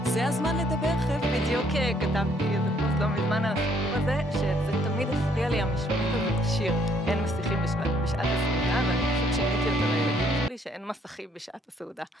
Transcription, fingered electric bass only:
0.06 B2
0.45 B1
0.85 B1
1.23 D2
1.63 D2
2.01 D2
2.41 A2
2.79 D2
3.18 A2
3.56 G1
3.95 G1
4.34 G1
4.73 G2
5.11 G1
5.50 B1
5.90 A1
6.29 A1
6.68 A1
7.07 E2
7.46 A1
7.85 C#2
8.24 B1
8.63 B1
9.02 B1
9.40 B1
9.80 A2
10.19 B1

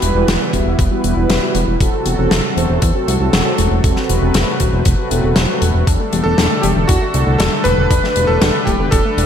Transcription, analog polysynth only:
Already playing: G3 B3 E4 F#4 B4
0.15 G3 B3 E4 F#4 B4
0.53 G3 B3 E4 F#4 E5
0.91 G3 B3 E4 F#4 B4
1.17 G3 B3 E4 F#4 B4
1.42 G3 B3 E4 F#4 B4
1.81 C4 F#4 A4
2.19 C4 F#4 A4
2.57 C4 F#4 C5
2.95 C4 F#4 A4
3.20 C4 F#4 A4
3.46 C4 F#4 A4
3.84 C4 F#4 A4
4.22 C4 F#4 A4
4.60 C4 F#4 C5
4.98 C4 F#4 A4
5.11 C4 F#4 A4
5.49 C4 F#4 A4

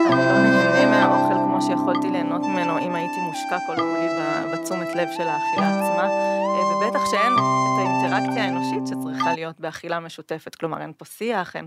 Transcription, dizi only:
Already playing: E5
0.12 C5
2.42 A5
2.89 A5
3.34 G5
3.79 E5
4.70 E5
4.94 G5
5.16 A5
5.60 G5
5.81 A5
6.04 A5
6.48 C6
6.93 C6
7.16 D6
7.39 C6
7.86 A5
8.07 G5
8.30 G5
8.53 A5
9.22 A5

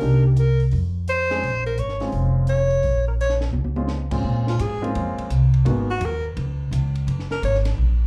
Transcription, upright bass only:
0.02 C2
0.73 F2
1.43 A#1
1.78 G#1
2.13 F1
2.84 A#1
3.53 C#2
4.24 A#2
4.60 G#2
4.96 F2
5.18 muted upright bass stroke
5.30 C2
5.65 G#1
6.01 D#2
6.37 C#2
6.71 C#2
7.07 F#1
7.42 G#1
7.78 A#1

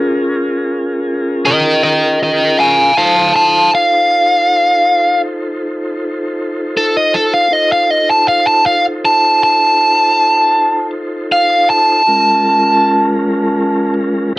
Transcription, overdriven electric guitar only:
1.45 A#4 D#5
1.83 A#4 D#5
2.23 A#4 D#5
2.59 F5 G#5
2.98 F5 A5
3.36 F5 A5
3.75 F5
6.77 A4
6.97 D#5
7.14 A4
7.34 F5
7.53 D#5
7.72 F5
7.91 D#5
8.11 A5
8.28 F5
8.47 A5
8.66 F5
9.05 A5
9.43 A5
11.32 F5
11.70 A5

